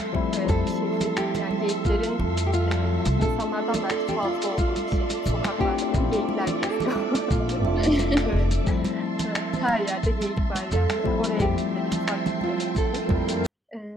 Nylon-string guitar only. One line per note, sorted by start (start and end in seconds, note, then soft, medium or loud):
0.49 1.17 A4 loud
1.18 1.85 G4 loud
1.86 2.43 F4 medium
2.46 2.53 G4 medium
2.53 3.18 F4 medium
3.22 3.86 A4 loud
3.90 4.08 A4 loud
4.08 4.13 G4 medium
4.25 4.57 F4 medium
4.58 5.60 F4 medium
5.61 6.63 G4 loud
6.63 7.27 A4 loud
7.31 8.29 F4 medium
10.73 11.41 A4 loud
11.41 12.43 G4 loud
12.43 12.75 F4 medium
12.78 13.46 A4 medium